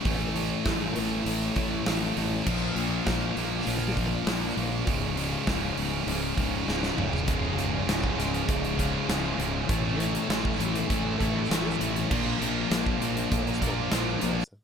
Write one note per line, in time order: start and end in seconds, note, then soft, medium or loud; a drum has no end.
0.04 0.52 A1 medium
0.04 0.34 A2 medium
0.04 0.35 E3 medium
0.04 2.43 A3 medium
0.04 0.35 A3 medium
0.04 2.43 E4 medium
0.04 2.44 C#5 medium
0.04 kick loud
0.04 open hi-hat medium
0.35 0.65 A2 medium
0.35 0.65 E3 medium
0.35 0.66 A3 loud
0.35 open hi-hat medium
0.66 0.89 A1 medium
0.66 0.94 A2 medium
0.66 0.95 E3 medium
0.66 0.96 A3 medium
0.66 kick medium
0.66 snare loud
0.66 open hi-hat medium
0.95 1.20 A1 medium
0.95 1.24 A2 medium
0.95 1.24 E3 medium
0.95 1.25 A3 medium
0.95 open hi-hat medium
1.25 1.49 A1 loud
1.25 1.55 A2 medium
1.25 1.56 E3 medium
1.25 1.56 A3 medium
1.25 open hi-hat medium
1.56 1.79 A1 medium
1.56 1.85 A2 medium
1.56 1.86 E3 medium
1.56 1.86 A3 medium
1.56 kick medium
1.56 open hi-hat medium
1.86 2.10 A1 medium
1.86 2.15 A2 medium
1.86 2.16 E3 medium
1.86 2.16 A3 medium
1.86 snare loud
1.86 open hi-hat medium
2.16 2.40 A1 medium
2.16 2.44 A2 medium
2.16 2.45 E3 medium
2.16 2.45 A3 medium
2.16 open hi-hat medium
2.47 2.70 A#1 medium
2.47 2.76 A#2 medium
2.47 2.77 F3 medium
2.47 2.77 A#3 loud
2.47 4.86 A#3 medium
2.47 4.85 F4 medium
2.47 4.85 D5 medium
2.47 kick loud
2.47 crash medium
2.76 2.99 A#1 medium
2.76 3.06 A#2 medium
2.76 3.08 F3 medium
2.76 3.07 A#3 medium
2.76 open hi-hat medium
3.07 3.30 A#1 medium
3.07 3.36 A#2 medium
3.07 3.37 F3 medium
3.07 3.37 A#3 medium
3.07 kick medium
3.07 snare loud
3.07 open hi-hat medium
3.37 3.60 A#1 medium
3.37 3.65 A#2 medium
3.37 3.66 F3 medium
3.37 3.67 A#3 medium
3.37 open hi-hat medium
3.66 4.14 A#1 medium
3.66 3.95 A#2 loud
3.66 3.97 F3 loud
3.66 3.97 A#3 loud
3.66 open hi-hat medium
3.97 4.25 A#2 medium
3.97 4.27 F3 medium
3.97 4.26 A#3 loud
3.97 kick medium
3.97 open hi-hat medium
4.26 4.50 A#1 loud
4.26 4.55 A#2 medium
4.26 4.56 F3 medium
4.26 4.56 A#3 medium
4.26 snare loud
4.26 open hi-hat medium
4.56 4.80 A#1 medium
4.56 4.85 A#2 medium
4.56 4.87 F3 medium
4.56 4.86 A#3 medium
4.56 open hi-hat medium
4.86 5.34 C#1 loud
4.86 5.15 C#2 loud
4.86 5.15 G#2 loud
4.86 5.16 C#3 loud
4.86 7.25 C#4 medium
4.86 7.24 G#4 medium
4.86 7.25 F5 medium
4.86 kick loud
4.86 open hi-hat medium
5.16 5.45 C#2 medium
5.16 5.45 G#2 medium
5.16 5.46 C#3 loud
5.16 open hi-hat medium
5.46 5.71 C#1 medium
5.46 5.75 C#2 medium
5.46 5.76 G#2 medium
5.46 5.76 C#3 medium
5.46 kick medium
5.46 snare loud
5.46 open hi-hat medium
5.77 6.01 C#1 medium
5.77 6.05 C#2 medium
5.77 6.06 G#2 medium
5.77 6.06 C#3 medium
5.77 open hi-hat medium
6.07 6.31 C#1 medium
6.07 6.35 C#2 loud
6.07 6.35 G#2 loud
6.07 6.36 C#3 loud
6.07 open hi-hat medium
6.36 6.61 C#1 medium
6.36 6.64 C#2 medium
6.36 6.65 G#2 medium
6.36 6.65 C#3 loud
6.36 kick medium
6.36 open hi-hat medium
6.66 6.92 C#1 medium
6.66 6.95 C#2 medium
6.66 6.95 G#2 medium
6.66 6.96 C#3 medium
6.66 snare medium
6.83 snare medium
6.96 7.21 C#1 medium
6.96 7.25 C#2 medium
6.96 7.26 G#2 medium
6.96 7.26 C#3 medium
6.96 mid tom medium
7.13 floor tom medium
7.25 7.52 C#1 medium
7.25 7.54 C#2 medium
7.25 7.55 G#2 loud
7.25 7.56 C#3 loud
7.25 12.05 C#4 medium
7.25 9.65 G#4 medium
7.25 9.66 F5 medium
7.25 kick loud
7.25 closed hi-hat medium
7.30 8.78 G#3 loud
7.30 8.77 F4 medium
7.56 7.81 C#1 medium
7.56 7.86 C#2 medium
7.56 7.86 G#2 medium
7.56 7.87 C#3 loud
7.56 closed hi-hat medium
7.87 8.11 C#1 medium
7.87 8.16 C#2 medium
7.87 8.16 G#2 medium
7.87 8.17 C#3 medium
7.87 snare loud
7.87 closed hi-hat medium
8.04 kick medium
8.17 8.41 C#1 medium
8.17 8.45 C#2 medium
8.17 8.46 G#2 medium
8.17 8.46 C#3 medium
8.17 snare soft
8.17 closed hi-hat medium
8.34 closed hi-hat soft
8.47 8.95 C#1 loud
8.47 8.76 C#2 loud
8.47 8.76 G#2 loud
8.47 8.77 C#3 loud
8.47 kick loud
8.47 closed hi-hat medium
8.64 closed hi-hat soft
8.77 9.05 C#2 medium
8.77 9.06 G#2 medium
8.77 9.06 C#3 medium
8.77 9.07 G#3 medium
8.77 9.07 F4 medium
8.77 kick medium
8.77 closed hi-hat medium
9.06 9.32 C#1 loud
9.06 9.35 C#2 medium
9.06 9.36 G#2 medium
9.06 9.37 C#3 medium
9.06 9.68 G#3 medium
9.06 9.68 F4 medium
9.06 snare loud
9.06 closed hi-hat loud
9.36 9.62 C#1 loud
9.36 9.66 C#2 medium
9.36 9.66 G#2 medium
9.36 9.67 C#3 medium
9.36 closed hi-hat medium
9.67 10.16 A1 medium
9.67 9.96 A2 medium
9.67 9.96 E3 loud
9.67 9.97 A3 loud
9.67 11.18 C#4 medium
9.67 11.19 E4 medium
9.67 12.08 A4 medium
9.67 11.18 A4 medium
9.67 12.07 E5 medium
9.67 kick loud
9.67 closed hi-hat medium
9.97 10.26 A2 medium
9.97 10.26 E3 medium
9.97 10.27 A3 medium
9.97 closed hi-hat medium
10.15 closed hi-hat soft
10.27 10.53 A1 medium
10.27 10.56 A2 medium
10.27 10.57 E3 medium
10.27 10.57 A3 medium
10.27 snare loud
10.27 closed hi-hat loud
10.45 kick medium
10.57 10.83 A1 medium
10.57 10.86 A2 medium
10.57 10.87 E3 loud
10.57 10.88 A3 medium
10.57 closed hi-hat medium
10.75 closed hi-hat medium
10.88 11.13 A1 medium
10.88 11.18 A2 loud
10.88 11.18 E3 loud
10.88 11.19 A3 loud
10.88 kick loud
10.88 closed hi-hat medium
11.19 11.44 A1 medium
11.19 11.48 A2 medium
11.19 11.48 E3 medium
11.19 11.48 A3 medium
11.19 11.48 C#4 medium
11.19 11.48 E4 medium
11.19 11.48 A4 medium
11.19 kick medium
11.19 closed hi-hat medium
11.49 11.74 A1 loud
11.49 11.77 A2 medium
11.49 11.78 E3 medium
11.49 11.78 A3 medium
11.49 12.09 C#4 medium
11.49 12.09 E4 medium
11.49 snare loud
11.49 closed hi-hat loud
11.53 12.10 A4 medium
11.78 12.04 A1 medium
11.78 12.07 A2 medium
11.78 12.08 E3 medium
11.78 12.08 A3 medium
11.78 closed hi-hat medium
11.96 closed hi-hat medium
12.09 12.34 A#1 medium
12.09 12.38 A#2 loud
12.09 12.38 F3 loud
12.09 12.39 A#3 loud
12.09 14.44 D4 medium
12.09 13.60 D4 medium
12.09 13.60 F4 medium
12.09 14.44 A#4 medium
12.09 14.44 F5 medium
12.09 kick loud
12.09 crash loud
12.13 13.59 A#4 loud
12.39 12.64 A#1 medium
12.39 12.69 A#2 medium
12.39 12.70 F3 medium
12.39 12.71 A#3 medium
12.39 closed hi-hat medium
12.70 12.94 A#1 medium
12.70 12.99 A#2 medium
12.70 12.99 F3 medium
12.70 13.00 A#3 loud
12.70 snare loud
12.70 closed hi-hat loud
12.87 kick medium
13.00 13.25 A#1 medium
13.00 13.29 A#2 medium
13.00 13.30 F3 medium
13.00 13.30 A#3 medium
13.00 closed hi-hat medium
13.17 closed hi-hat soft
13.31 13.78 A#1 loud
13.31 13.59 A#2 loud
13.31 13.60 F3 loud
13.31 13.61 A#3 loud
13.31 kick medium
13.31 closed hi-hat medium
13.47 closed hi-hat soft
13.61 13.90 A#2 medium
13.61 13.90 F3 loud
13.61 13.91 A#3 loud
13.61 13.89 D4 medium
13.61 13.89 F4 medium
13.61 13.89 A#4 medium
13.61 kick medium
13.61 closed hi-hat medium
13.91 14.15 A#1 loud
13.91 14.21 A#2 medium
13.91 14.21 F3 medium
13.91 14.21 A#3 medium
13.91 14.44 D4 medium
13.91 14.44 F4 medium
13.91 14.44 A#4 medium
13.91 snare loud
13.91 closed hi-hat loud
14.21 14.44 A#1 medium
14.21 14.44 A#2 medium
14.21 14.44 F3 medium
14.21 14.44 A#3 medium
14.21 closed hi-hat medium